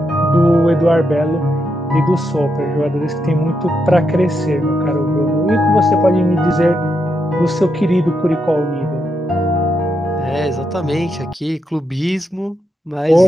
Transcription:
<<
  \new Staff \with { instrumentName = "Harp" } { \time 4/4 \key gis \dorian \tempo 4 = 65 <cis'' dis''>2 b''2 | ais''2 gis''4 fis''4 | b'4 fis''4 eis''2 | }
  \new Staff \with { instrumentName = "Harp" } { \time 4/4 \key gis \dorian <gis, ais dis' gis'>16 cis16 ais16 fis'16 cis'16 ais16 cis16 gis16 cis16 gis16 ais16 fis'16 cis'16 ais16 cis16 gis16 | gis,16 dis16 b16 fis'16 dis'16 b16 dis16 gis16 gis,16 dis16 b16 fis'16 dis'16 b16 dis16 gis16 | b,16 ais16 fis'16 dis'16 fis'16 ais16 dis16 ais16 fis,16 gis16 ais16 gis'16 ais16 gis16 cis16 gis16 | }
>>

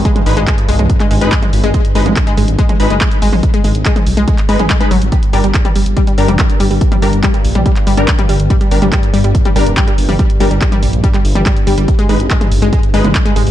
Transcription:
<<
  \new Staff \with { instrumentName = "Synth stab" } { \time 4/4 \key aes \lydian \tempo 4 = 142 r8 <aes ees' ces''>16 r2 <aes ees' ces''>16 r4 | r8 <aes ees' ces''>16 r4. r16 <aes ees' ces''>16 r4 r16 | r2 r8 <aes ees' ces''>16 r8 <aes ees' ces''>16 r8 | r8 <g d' bes'>16 r4. r16 <g d' bes'>16 r4 r16 |
r8 <g d' bes'>16 r2 <g d' bes'>16 r4 | r8 <g d' bes'>16 r4. r16 <g d' bes'>16 r4 r16 | r8 <g d' bes'>16 r2. r16 | r8 <aes ees' ces''>16 r4. r16 <aes ees' ces''>16 r4 r16 | }
  \new Staff \with { instrumentName = "Synth arpeggio sound" } { \clef bass \time 4/4 \key aes \lydian aes16 aes16 r16 aes16 aes16 r16 aes16 aes16 r16 aes16 aes16 r16 aes16 aes16 r16 aes16 | aes16 r16 aes16 aes16 r16 aes16 aes16 r16 aes16 aes16 r16 aes16 aes16 r16 aes16 aes16 | r16 aes16 aes16 r16 aes16 aes16 r16 aes16 aes16 r16 aes16 aes16 aes16 aes16 fis16 r16 | g16 r16 g16 g16 r16 g16 g16 r16 g16 g16 r16 g16 g16 r16 g16 g16 |
r16 g16 g16 r16 g16 g16 r16 g16 g16 r16 g16 g16 r16 g16 g16 r16 | g16 g16 r16 g16 g16 r16 g16 g16 r16 g16 g16 r16 g16 g16 r16 g16 | g16 r16 g16 g16 r16 g16 g16 r16 g16 g16 r16 g16 g16 r16 g16 g16 | r16 aes16 aes16 r16 aes16 aes16 r16 aes16 aes16 r16 aes16 aes16 r16 aes16 aes16 r16 | }
  \new Staff \with { instrumentName = "Synth drone" } { \clef bass \time 4/4 \key aes \lydian g,1~ | g,1~ | g,1 | g,1~ |
g,1~ | g,1~ | g,1~ | g,1 | }
  \new Staff \with { instrumentName = "Detuned saw bass" } { \clef bass \time 4/4 \key aes \lydian r8 aes,,16 aes,,16 r8 ces,16 ces,16 r8 aes,,16 aes,,16 r8 aes,,16 aes,,16 | r8 aes,,16 aes,,16 r8 aes,,16 aes,,16 r8 aes,,16 fis,,16 r8 aes,,16 aes,,16 | r8 aes,,16 aes,,16 r8 ces,16 ces,16 r8 aes,,16 aes,,16 r8 aes,,16 aes,,16 | r8 g,,16 g,,16 r8 g,,16 g,,16 r8 g,,16 f,,16 r8 g,,16 g,,16 |
r8 g,,16 g,,16 r8 bes,,16 bes,,16 r8 g,,16 g,,16 r8 g,,16 g,,16 | r8 g,,16 g,,16 r8 g,,16 g,,16 r8 g,,16 f,,16 r8 g,,16 g,,16 | r8 g,,16 g,,16 r8 bes,,16 bes,,16 r8 g,,16 g,,16 r8 g,,16 g,,16 | r8 aes,,16 aes,,16 r8 aes,,16 aes,,16 r8 aes,,16 fis,,16 r8 aes,,16 aes,,16 | }
  \new DrumStaff \with { instrumentName = "Drums" } \drummode { \time 4/4 <hh bd>16 <hh toml>16 hho16 hh16 <hc hh bd>16 hh16 hho16 <hh toml>16 <hh bd>16 <hc hh>16 hho16 hh16 <hc hh bd>16 <hh toml>16 hho16 hh16 | <hh bd>16 hh16 hho16 <hh toml>16 <hc hh bd>16 hh16 hho16 hh16 <hh bd>16 <hh toml>16 hho16 hh16 <hc hh bd>16 hh16 hho16 <hho toml>16 | <hh bd>16 hh16 hho16 hh16 <hc hh bd>16 <hh toml>16 hho16 hh16 <hh bd>16 <hc hh>16 hho16 <hh toml>16 <hc hh bd>16 hh16 hho16 hh16 | <hh bd>16 hh16 hho16 hh16 <hc hh bd>16 <hh toml>16 hho16 hh16 <hh bd>16 hh16 hho16 <hh toml>16 <hc hh bd>16 hh16 hho16 hho16 |
<hh bd>16 <hh toml>16 hho16 hh16 <hc hh bd>16 hh16 hho16 <hh toml>16 <hh bd>16 <hc hh>16 hho16 hh16 <hc hh bd>16 <hh toml>16 hho16 hh16 | <hh bd>16 hh16 hho16 <hh toml>16 <hc hh bd>16 hh16 hho16 hh16 <hh bd>16 <hh toml>16 hho16 hh16 <hc hh bd>16 hh16 hho16 <hho toml>16 | <hh bd>16 hh16 hho16 hh16 <hc hh bd>16 <hh toml>16 hho16 hh16 <hh bd>16 <hc hh>16 hho16 <hh toml>16 <hc hh bd>16 hh16 hho16 hh16 | <hh bd>16 hh16 hho16 hh16 <hc hh bd>16 <hh toml>16 hho16 hh16 <hh bd>16 hh16 hho16 <hh toml>16 <hc hh bd>16 hh16 hho16 hho16 | }
>>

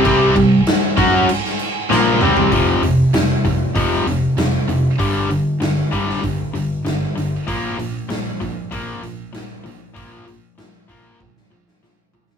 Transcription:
<<
  \new Staff \with { instrumentName = "Distorted electric guitar" } { \clef bass \time 4/4 \key f \mixolydian \tempo 4 = 97 <c g c'>8 <c g>8 r8 <fis cis' fis'>8 r4 <bes, f bes>8 <c g c'>8 | r1 | r1 | r1 |
r1 | }
  \new Staff \with { instrumentName = "Distorted electric guitar" } { \clef bass \time 4/4 \key f \mixolydian <c g c'>8 <c g>8 r8 <fis cis' fis'>8 r4 <bes, f bes>8 <c g c'>8 | <f, c f>8 <f, c>8 <f, c>8 <f, c>8 <f, c f>8 <f, c>8 <f, c>8 <f, c>8 | <g, d g>8 <g, d>8 <g, d>8 <g, d g>8 <g, d>8 <g, d>8 <g, d>8 <g, d>8 | <bes, f bes>8 <bes, f>8 <bes, f>8 <bes, f>8 <bes, f bes>8 <bes, f>8 <bes, f>8 <bes, f>8 |
<bes, f bes>8 <bes, f>8 <bes, f>8 <bes, f bes>8 <bes, f>8 <bes, f>8 <bes, f>8 <bes, f>8 | }
  \new Staff \with { instrumentName = "Overdriven electric guitar" } { \clef bass \time 4/4 \key f \mixolydian <c g c'>8 <c g>8 r8 <fis cis' fis'>8 r4 <bes, f bes>8 <c g c'>8 | <f, c f>8 <f, c>8 <f, c>8 <f, c>8 <f, c f>8 <f, c>8 <f, c>8 <f, c>8 | <g, d g>8 <g, d>8 <g, d>8 <g, d g>8 <g, d>8 <g, d>8 <g, d>8 <g, d>8 | <bes, f bes>8 <bes, f>8 <bes, f>8 <bes, f>8 <bes, f bes>8 <bes, f>8 <bes, f>8 <bes, f>8 |
<bes, f bes>8 <bes, f>8 <bes, f>8 <bes, f bes>8 <bes, f>8 <bes, f>8 <bes, f>8 <bes, f>8 | }
  \new Staff \with { instrumentName = "Picked electric bass" } { \clef bass \time 4/4 \key f \mixolydian c,8 c,8 r8 fis,8 r4 bes,,8 c,8 | f,,8 f,,8 f,,8 f,,8 f,,8 f,,8 f,,8 f,,8 | g,,4 g,,8 g,,8 g,,8 g,,8 g,,8 g,,8 | bes,,8 bes,,8 bes,,8 bes,,8 bes,,8 bes,,8 bes,,8 bes,,8 |
bes,,4 bes,,8 bes,,8 bes,,8 bes,,8 bes,,8 bes,,8 | }
  \new DrumStaff \with { instrumentName = "Drums" } \drummode { \time 4/4 <cymc bd>8 <cymc bd>8 <cymc sn>8 <cymc bd>8 cymc16 sn16 cymc8 sn16 tommh16 toml16 tomfh16 | <hho bd>8 hho8 <hho sn>8 <hho bd>8 <hho bd>16 sn16 hho8 <hho sn>8 hho8 | <hho bd>8 hho8 <hho sn>8 <hho bd>16 sn16 <hho bd>8 hho8 <hho sn>8 hho8 | <hho bd>8 hho8 <hho sn>8 <hho bd>8 <hho bd>8 hho8 <hho sn>8 hho8 |
<hho bd>8 hho8 <hho sn>8 <hho bd>8 <bd tommh>16 sn8 sn16 sn8 tomfh16 sn16 | }
>>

